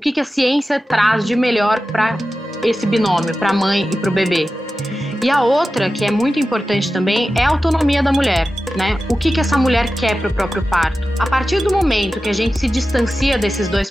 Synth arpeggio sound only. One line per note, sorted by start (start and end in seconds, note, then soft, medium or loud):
0.90 0.99 D#3 medium
1.02 1.09 A#3 medium
1.12 1.21 D#3 medium
1.24 1.33 A#3 medium
1.88 1.96 D#3 medium
1.98 2.07 A#3 medium
2.10 2.17 D#3 medium
2.20 2.31 A#3 medium
2.84 2.93 D#3 medium
2.96 3.04 A#3 medium
3.06 3.15 D#3 medium
3.18 3.27 A#3 medium
3.83 3.90 D#3 medium
3.92 4.01 G#3 medium
4.04 4.11 C#3 medium
4.14 4.25 G#3 medium
4.79 4.88 C#3 medium
4.91 4.98 G#3 medium
5.00 5.09 C#3 medium
5.12 5.21 G#3 medium
5.77 5.84 C#3 medium
5.87 5.96 G#3 medium
5.99 6.06 C#3 medium
6.08 6.20 G#3 medium
6.73 6.84 C#3 medium
6.85 6.89 F3 medium
6.94 7.03 C#4 loud
7.07 7.14 G#3 loud
7.28 7.32 G#3 medium